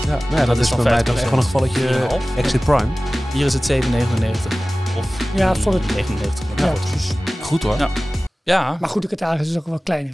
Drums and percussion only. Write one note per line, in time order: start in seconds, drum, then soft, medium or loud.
0.04 kick loud
0.04 closed hi-hat loud
0.20 closed hi-hat medium
0.30 snare medium
0.38 snare loud
0.38 closed hi-hat medium
0.38 closed hi-hat loud
0.55 closed hi-hat medium
0.55 open hi-hat medium
0.64 snare medium
0.73 kick loud
0.73 closed hi-hat medium
0.90 kick medium
0.90 closed hi-hat medium
0.90 open hi-hat medium
0.98 closed hi-hat soft
1.07 snare loud
1.07 closed hi-hat loud
1.07 closed hi-hat medium
1.16 closed hi-hat soft
1.24 closed hi-hat medium
1.24 open hi-hat medium
1.33 snare soft
1.41 kick loud
1.41 closed hi-hat loud
1.59 kick loud
1.59 closed hi-hat medium
1.75 snare loud
1.75 closed hi-hat medium
1.75 closed hi-hat loud
1.93 closed hi-hat medium
1.93 open hi-hat medium
2.10 closed hi-hat loud
2.10 closed hi-hat medium
2.19 snare medium
2.27 closed hi-hat medium
2.36 closed hi-hat soft
2.45 snare loud
2.45 closed hi-hat loud
2.45 closed hi-hat medium
2.54 closed hi-hat soft
2.62 kick loud
2.62 closed hi-hat medium
2.62 open hi-hat medium
2.79 kick loud
2.79 closed hi-hat medium
2.97 closed hi-hat medium
3.05 snare medium
3.14 snare loud
3.14 closed hi-hat loud
3.14 closed hi-hat medium
3.31 closed hi-hat medium
3.31 open hi-hat medium
3.40 snare medium
3.48 kick loud
3.48 closed hi-hat loud
3.65 kick medium
3.65 closed hi-hat medium
3.65 open hi-hat medium
3.74 closed hi-hat soft
3.82 snare loud
3.82 closed hi-hat medium
3.82 closed hi-hat loud
3.91 closed hi-hat soft
4.00 closed hi-hat medium
4.00 open hi-hat medium
4.09 snare soft
4.17 kick loud
4.17 closed hi-hat medium
4.17 closed hi-hat loud
4.34 kick loud
4.34 snare loud
4.34 closed hi-hat medium
4.51 snare loud
4.51 closed hi-hat medium
4.60 snare medium
4.69 closed hi-hat medium
4.69 open hi-hat medium
4.86 snare loud
4.86 closed hi-hat medium
5.04 kick medium
5.04 closed hi-hat medium
5.13 snare soft
5.21 snare loud
5.21 closed hi-hat loud
5.21 closed hi-hat medium
5.38 kick loud
5.38 closed hi-hat medium
5.38 open hi-hat medium
5.55 kick loud
5.55 closed hi-hat medium
5.73 closed hi-hat medium
5.81 snare medium
5.90 snare loud
5.90 closed hi-hat medium
6.07 closed hi-hat medium
6.07 open hi-hat medium
6.16 snare medium
6.24 kick loud
6.24 closed hi-hat medium
6.41 kick medium
6.41 closed hi-hat medium
6.41 open hi-hat medium
6.50 closed hi-hat soft
6.59 snare loud
6.59 closed hi-hat medium
6.67 closed hi-hat soft
6.76 closed hi-hat medium
6.76 open hi-hat medium
6.85 snare soft
6.93 kick loud
6.93 closed hi-hat medium
6.93 closed hi-hat loud
7.10 kick loud
7.10 closed hi-hat medium
7.27 snare loud
7.27 closed hi-hat medium
7.45 closed hi-hat medium
7.45 open hi-hat medium
7.62 closed hi-hat medium
7.70 snare soft
7.79 closed hi-hat medium
7.89 closed hi-hat soft
7.96 snare loud
7.96 closed hi-hat medium
8.06 closed hi-hat soft
8.14 kick loud
8.14 closed hi-hat medium
8.14 open hi-hat medium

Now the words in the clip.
Ja, nou ja, dat, Dat is is dan bij mij toch echt wel een 5%, gevalletje 4,5. Exit Prime. Hier is het 7,99 of 3,99 Ja, voor het- met Ja, korting. precies. Ja. Goed hoor. Ja. Ja, Maar goed, de catalogus is ook wel kleiner.